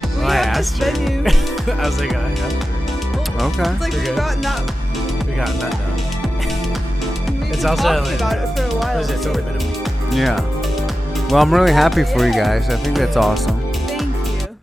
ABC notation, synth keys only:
X:1
M:4/4
L:1/16
Q:"Swing 16ths" 1/4=116
K:C
V:1 name="Synth keys"
[CDEB] z4 z [CDEB]6- [CDEB] [CDEB] z2 | [CDEB]6 [CDEB] z8 z | [CEFA] z4 z [CEFA]6- [CEFA] [CEFA] z2 | [CEFA]6 [CEFA] z8 z |
[C_EG_A] z4 z [CEGA]6- [CEGA] [CEGA] z2 | [C_EG_A]6 [CEGA] z8 z | [CFGA] z4 z [CFGA]6- [CFGA] [CFGA] z2 |]